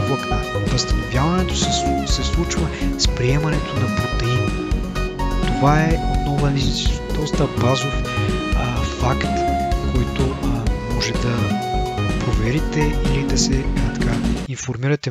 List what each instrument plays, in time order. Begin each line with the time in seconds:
Already playing: string machine B2 G#3 F#4, fiddle D#5
0.07 synth arpeggio sound B3, closed hi-hat
0.19 synth arpeggio sound G#5, closed hi-hat
0.31 analog synth bass G#1, synth arpeggio sound F#5
0.43 synth arpeggio sound D#5, fiddle D#5, closed hi-hat
0.55 analog synth bass G#2, synth arpeggio sound B4, closed hi-hat
0.67 analog synth bass G#1, synth arpeggio sound G#4, fiddle D#5, snare
0.79 synth arpeggio sound F#4
0.90 analog synth bass G#1, synth arpeggio sound D#4, kick, closed hi-hat
1.02 synth arpeggio sound B3, closed hi-hat
1.14 analog synth bass C#2, string machine C#3 F4, fiddle C#5, synth arpeggio sound G#6, closed hi-hat
1.38 analog synth bass C#2, fiddle C#5, synth arpeggio sound C#6, closed hi-hat
1.50 analog synth bass C#2, synth arpeggio sound G#5, closed hi-hat
1.62 analog synth bass C#2, synth arpeggio sound G#4, fiddle F5, snare
1.74 synth arpeggio sound F4
1.86 analog synth bass C#2, synth arpeggio sound C#4, closed hi-hat
1.98 synth arpeggio sound G#3, closed hi-hat
2.10 fiddle C#5, synth arpeggio sound G#6, kick, closed hi-hat
2.22 analog synth bass C#2, synth arpeggio sound F6
2.33 analog synth bass C#2, synth arpeggio sound C#6, kick, closed hi-hat
2.45 synth arpeggio sound G#5, closed hi-hat
2.57 analog synth bass C#2, synth arpeggio sound G#4, snare
2.69 synth arpeggio sound F4
2.81 analog synth bass F#1, synth arpeggio sound C#4, closed hi-hat
2.93 synth arpeggio sound G#3, closed hi-hat
3.05 analog synth bass G#1, string machine B2 F#4, fiddle B4, synth arpeggio sound F#5, kick, closed hi-hat
3.29 analog synth bass G#1, synth arpeggio sound B4, closed hi-hat
3.41 synth arpeggio sound G#4, closed hi-hat
3.52 analog synth bass G#1, synth arpeggio sound F#4, fiddle C#5, snare
3.64 synth arpeggio sound D#4
3.76 analog synth bass G#2, synth arpeggio sound B3, fiddle D#5, closed hi-hat
3.88 synth arpeggio sound G#3, closed hi-hat
4.00 synth arpeggio sound F#5, closed hi-hat
4.12 analog synth bass G#1, synth arpeggio sound D#5
4.24 synth arpeggio sound B4, fiddle D#5, closed hi-hat
4.36 analog synth bass G#2, synth arpeggio sound G#4, closed hi-hat
4.48 analog synth bass G#1, synth arpeggio sound F#4, snare
4.60 synth arpeggio sound D#4
4.71 analog synth bass F#1, string machine C#3 A#3, synth arpeggio sound A#3, kick, closed hi-hat
4.83 synth arpeggio sound F#3, closed hi-hat
4.95 analog synth bass F#1, fiddle D#5, synth arpeggio sound F#6, closed hi-hat
5.19 analog synth bass F#1, fiddle C#5, synth arpeggio sound A#5, closed hi-hat
5.31 analog synth bass F#1, synth arpeggio sound F#5, closed hi-hat
5.43 analog synth bass F#1, synth arpeggio sound F#4, fiddle F#5, snare
5.55 synth arpeggio sound C#4
5.67 analog synth bass F#1, synth arpeggio sound A#3, closed hi-hat
5.79 synth arpeggio sound F#3, closed hi-hat
5.90 fiddle F#5, synth arpeggio sound F#6, kick, closed hi-hat
6.02 analog synth bass F#1, synth arpeggio sound C#6
6.14 analog synth bass F#1, synth arpeggio sound A#5, kick, closed hi-hat
6.26 synth arpeggio sound F#5, closed hi-hat
6.38 analog synth bass F#1, synth arpeggio sound F#4, snare
6.50 synth arpeggio sound C#4
6.62 analog synth bass F#1, synth arpeggio sound A#3, closed hi-hat
6.74 synth arpeggio sound F#3, closed hi-hat
6.86 analog synth bass G#1, string machine B2 G#3 F#4, fiddle B4, synth arpeggio sound F#5, kick, closed hi-hat
7.10 analog synth bass G#1, synth arpeggio sound B4, closed hi-hat
7.21 synth arpeggio sound G#4, closed hi-hat
7.33 analog synth bass G#1, synth arpeggio sound F#4, fiddle C#5, snare
7.45 synth arpeggio sound D#4
7.57 analog synth bass G#2, synth arpeggio sound B3, fiddle D#5, closed hi-hat
7.69 synth arpeggio sound G#3, closed hi-hat
7.81 synth arpeggio sound F#5, closed hi-hat
7.93 analog synth bass G#1, synth arpeggio sound D#5
8.05 synth arpeggio sound B4, fiddle D#5, closed hi-hat
8.17 analog synth bass G#2, synth arpeggio sound G#4, closed hi-hat
8.29 analog synth bass G#1, synth arpeggio sound F#4, fiddle D#5, snare
8.41 synth arpeggio sound D#4
8.52 analog synth bass G#1, synth arpeggio sound B3, kick, closed hi-hat
8.64 synth arpeggio sound G#3, closed hi-hat
8.76 analog synth bass C#2, string machine C#3 F4, fiddle C#5, synth arpeggio sound G#6, closed hi-hat
9.00 analog synth bass C#2, fiddle C#5, synth arpeggio sound C#6, closed hi-hat
9.12 analog synth bass C#2, synth arpeggio sound G#5, closed hi-hat
9.24 analog synth bass C#2, synth arpeggio sound G#4, fiddle F5, snare
9.36 synth arpeggio sound F4
9.48 analog synth bass C#2, synth arpeggio sound C#4, closed hi-hat
9.60 synth arpeggio sound G#3, closed hi-hat
9.71 fiddle C#5, synth arpeggio sound G#6, kick, closed hi-hat
9.83 analog synth bass C#2, synth arpeggio sound F6
9.95 analog synth bass C#2, synth arpeggio sound C#6, kick, closed hi-hat
10.07 synth arpeggio sound G#5, closed hi-hat
10.19 analog synth bass C#2, synth arpeggio sound G#4, snare
10.31 synth arpeggio sound F4
10.43 analog synth bass F#1, synth arpeggio sound C#4, closed hi-hat
10.55 synth arpeggio sound G#3, closed hi-hat
10.67 analog synth bass G#1, string machine B2 F#4, fiddle B4, synth arpeggio sound F#5, kick, closed hi-hat
10.90 analog synth bass G#1, synth arpeggio sound B4, closed hi-hat
11.02 synth arpeggio sound G#4, closed hi-hat
11.14 analog synth bass G#1, synth arpeggio sound F#4, fiddle C#5, snare
11.26 synth arpeggio sound D#4
11.38 analog synth bass G#2, synth arpeggio sound B3, fiddle D#5, closed hi-hat
11.50 synth arpeggio sound G#3, fiddle F#5, closed hi-hat
11.62 synth arpeggio sound F#5, closed hi-hat
11.74 analog synth bass G#1, synth arpeggio sound D#5
11.86 synth arpeggio sound B4, closed hi-hat
11.98 analog synth bass G#2, synth arpeggio sound G#4, fiddle D#5, closed hi-hat
12.09 analog synth bass G#1, synth arpeggio sound F#4, snare
12.21 synth arpeggio sound D#4, fiddle C#5
12.33 analog synth bass F#1, string machine C#3 A#3, synth arpeggio sound A#3, kick, closed hi-hat
12.45 synth arpeggio sound F#3, fiddle B4, closed hi-hat
12.57 analog synth bass F#1, fiddle A#4, synth arpeggio sound F#6, closed hi-hat
12.81 analog synth bass F#1, synth arpeggio sound A#5, closed hi-hat
12.93 analog synth bass F#1, synth arpeggio sound F#5, closed hi-hat
13.05 analog synth bass F#1, synth arpeggio sound F#4, snare
13.17 synth arpeggio sound C#4
13.29 analog synth bass F#1, synth arpeggio sound A#3, closed hi-hat
13.41 synth arpeggio sound F#3, closed hi-hat
13.52 synth arpeggio sound F#6, kick, snare
13.64 analog synth bass F#1, synth arpeggio sound C#6
13.76 analog synth bass F#1, synth arpeggio sound A#5, snare
13.88 synth arpeggio sound F#5
14.00 analog synth bass F#1, synth arpeggio sound F#4, snare
14.12 synth arpeggio sound C#4, snare
14.24 analog synth bass A#1, synth arpeggio sound A#3, snare
14.36 synth arpeggio sound F#3, snare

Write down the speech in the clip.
влакна. Възстановяването се, се случва с приемането на протеин. Това е отново един доста базов а, факт, който а, може да проверите или да се а, така, информирате